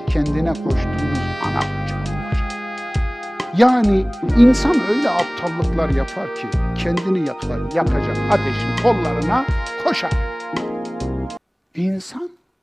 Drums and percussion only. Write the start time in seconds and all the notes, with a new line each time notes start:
0.08 kick, closed hi-hat
0.26 closed hi-hat
0.55 closed hi-hat
0.70 kick, closed hi-hat
0.98 closed hi-hat
1.15 closed hi-hat
1.44 closed hi-hat
1.61 cross-stick, closed hi-hat
1.89 closed hi-hat
2.06 closed hi-hat
2.32 kick, closed hi-hat
2.50 closed hi-hat
2.78 closed hi-hat
2.94 kick, closed hi-hat
3.23 closed hi-hat
3.40 cross-stick, closed hi-hat
3.69 closed hi-hat
3.84 closed hi-hat
4.13 closed hi-hat
4.29 kick, closed hi-hat
4.57 closed hi-hat
4.74 closed hi-hat
5.02 closed hi-hat
5.19 cross-stick, closed hi-hat
5.47 closed hi-hat
5.62 kick, closed hi-hat
5.90 kick, closed hi-hat
6.08 closed hi-hat
6.36 closed hi-hat
6.52 kick, closed hi-hat
6.81 closed hi-hat
6.97 cross-stick, closed hi-hat
7.26 closed hi-hat
7.42 closed hi-hat
7.71 closed hi-hat
7.87 kick, closed hi-hat
8.15 closed hi-hat
8.32 closed hi-hat
8.60 closed hi-hat
8.77 cross-stick, closed hi-hat
9.05 closed hi-hat
9.22 closed hi-hat
9.48 kick, closed hi-hat
9.66 closed hi-hat
9.94 closed hi-hat
10.11 kick, closed hi-hat
10.40 closed hi-hat
10.56 cross-stick, closed hi-hat
10.85 closed hi-hat
11.00 closed hi-hat
11.30 closed hi-hat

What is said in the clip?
kendine koştuğunuz ana kucağı olacak. Yani insan öyle aptallıklar yapar ki kendini yakacak ateşin kollarına koşar. İnsan,